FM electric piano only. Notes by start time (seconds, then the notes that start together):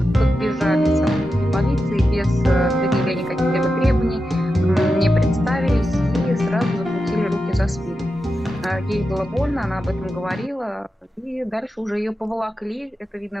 Already playing: G4
0.14 D#3 A#3 C4 G4
0.84 D#3 A#3 C4 G4
1.53 D#3 A#3 C4 G4
1.99 D#3 A#3 C4 G4
2.45 D#3 A#3 C4 G4
3.15 D#3 C4 D4 F#4
3.83 D#3 C4 D4 F#4
4.54 D3 D#3 C4 F#4
5.22 F3 A#3 D4 G4
5.68 F3 A#3 D4 G4
6.14 F3 A#3 D4 G4
6.85 F3 A#3 D4 G4
7.52 D#3 A#3 C4 G4
8.23 D#3 A#3 C4 G4
8.91 D#3 A#3 C4 G4
9.37 D#3 A#3 C4 G4
9.83 D#3 A#3 C4 G4